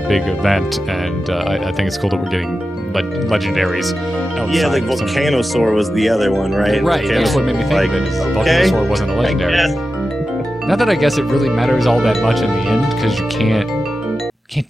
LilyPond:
<<
  \new Staff \with { instrumentName = "Grand piano" } { \time 6/4 \key bes \major \tempo 4 = 176 f''8 g''8 f''8 g'8 a'8 d''8 c''8 d''8 g''8 a'8 d''8 f''8 | f''8 bes''8 f''8 bes'8 c''8 ees''8 d''8 ees''8 bes''8 c''8 ees''8 f''8 | f''8 bes''8 f''8 bes'8 c''8 ees''8 d''8 ees''8 bes''8 c''8 ees''8 f''8 | e''8 g''8 e''8 g'8 bes'8 d''8 c''8 d''8 g''8 bes'8 d''8 e''8 |
e''8 g''8 e''8 g'8 bes'8 d''8 c''8 d''8 g''8 bes'8 d''8 e''8 | f''8 a''8 f''8 a'8 bes'8 d''8 c''8 d''8 a''8 bes'8 d''8 f''8 | f''8 a''8 f''8 a'8 bes'8 d''8 c''8 d''8 a''8 bes'8 d''8 f''8 | }
  \new Staff \with { instrumentName = "Clarinet" } { \time 6/4 \key bes \major f'8 f'8 f'8 f'8 f'8 f'8 f'8 f'8 f'8 f'8 f'8 r8 | bes'8 bes'8 bes'8 bes'8 bes'8 bes'8 bes'8 bes'8 bes'8 bes'8 bes'8 bes'8 | bes'8 bes'8 bes'8 bes'8 bes'8 bes'8 bes'8 bes'8 bes'8 bes'8 bes'8 r8 | bes'8 bes'8 bes'8 bes'8 bes'8 bes'8 bes'8 bes'8 bes'8 bes'8 bes'8 bes'8 |
bes'8 bes'8 bes'8 bes'8 bes'8 bes'8 bes'8 bes'8 bes'8 bes'8 bes'8 r8 | a'8 a'8 a'8 a'8 a'8 a'8 a'8 a'8 a'8 a'8 a'8 a'8 | a'8 a'8 a'8 a'8 a'8 a'8 a'8 a'8 a'8 a'8 a'8 r8 | }
  \new Staff \with { instrumentName = "String section" } { \time 6/4 \key bes \major <d' c''>1~ <d' c''>4. r8 | <ees' bes'>1.~ | <ees' bes'>1~ <ees' bes'>4. r8 | <e' bes'>1.~ |
<e' bes'>1~ <e' bes'>4. r8 | <d' a'>1.~ | <d' a'>1~ <d' a'>4. r8 | }
  \new Staff \with { instrumentName = "Marimba" } { \time 6/4 \key bes \major f'8 g'8 d'8 g'8 c''8 d'8 a'8 d'8 c''8 d'8 f'8 a'8 | ees'8 f'8 d'8 f'8 c''8 d'8 bes'8 d'8 c''8 d'8 ees'8 bes'8 | ees'8 f'8 d'8 f'8 c''8 d'8 bes'8 d'8 c''8 d'8 ees'8 bes'8 | e'8 g'8 d'8 g'8 c''8 d'8 bes'8 d'8 c''8 d'8 e'8 bes'8 |
e'8 g'8 d'8 g'8 c''8 d'8 bes'8 d'8 c''8 d'8 e'8 bes'8 | f'8 a'8 d'8 a'8 c''8 d'8 bes'8 d'8 c''8 d'8 f'8 bes'8 | f'8 a'8 d'8 a'8 c''8 d'8 bes'8 d'8 c''8 d'8 f'8 bes'8 | }
  \new Staff \with { instrumentName = "Pipe organ" } { \clef bass \time 6/4 \key bes \major c'8 r8 g8 r4. c8 r8 d8 r8 g8 r8 | c'8 r8 f8 r4. c8 r8 d8 r8 f8 r8 | c'8 r8 f8 r4. c8 r8 d8 r8 f8 r8 | c'8 r8 g8 r4. c8 r8 d8 r8 g8 r8 |
c'8 r8 g8 r4. c8 r8 d8 r8 g8 r8 | c'8 r8 a8 r8 bes8 r8 c8 r8 d8 r8 a8 r8 | c'8 r8 a8 r8 bes8 r8 c8 r8 d8 r8 a8 r8 | }
  \new Staff \with { instrumentName = "Double bass" } { \clef bass \time 6/4 \key bes \major d,1. | f,1.~ | f,1. | c,1.~ |
c,1. | bes,,1.~ | bes,,1. | }
>>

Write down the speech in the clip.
big event, and uh, I, I think it's cool that we're getting le- legendaries outside. yeah, like of some- Volcanosaur was the other one, right? And right. That's what made me think like, of it. Is okay, Volcanosaur wasn't a legendary. Not that I guess it really matters all that much in the end, because you can't can't